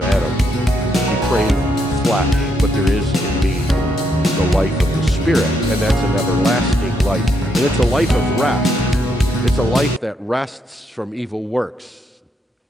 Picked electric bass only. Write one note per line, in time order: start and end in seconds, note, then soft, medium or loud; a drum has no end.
0.00 0.14 B1 medium
0.12 0.33 B2 medium
0.40 muted picked electric bass stroke soft
0.54 0.64 B2 medium
0.81 0.91 B1 medium
0.95 1.16 B1 medium
1.22 1.43 B1 loud
1.50 1.70 C#2 loud
1.91 2.02 C#2 loud
2.19 2.29 C#2 medium
2.33 2.53 C#3 loud
2.60 muted picked electric bass stroke soft
2.74 2.84 C#3 medium
3.01 3.12 C#2 medium
3.29 3.39 C#2 medium
3.42 3.53 B1 medium
3.57 3.67 C#2 medium
3.70 3.91 D#2 loud
4.12 4.22 D#2 medium
4.39 4.49 D#2 medium
4.53 4.73 D#3 medium
4.80 muted picked electric bass stroke soft
4.95 5.05 D#3 medium
5.22 5.32 D#2 medium
5.35 5.56 D#2 medium
5.63 5.90 G#1 medium
5.90 6.11 A#1 loud
6.31 6.42 A#1 loud
6.59 6.69 A#1 loud
6.73 6.93 A#2 medium
7.00 muted picked electric bass stroke soft
7.14 7.24 A#2 medium
7.42 7.52 A#1 medium
7.69 7.79 A#1 loud
7.83 7.93 G#1 medium
7.96 8.07 A#1 medium
8.10 8.31 B1 loud
8.52 8.62 B1 medium
8.79 8.90 B1 medium
8.93 9.14 B2 loud
9.21 muted picked electric bass stroke soft
9.35 9.45 B2 loud
9.62 9.72 B1 medium
9.76 9.96 B1 medium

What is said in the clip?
Adam, depraved flesh, but there is in me the life of the Spirit, and that's an everlasting life. And it's a life of rest. It's a life that rests from evil works.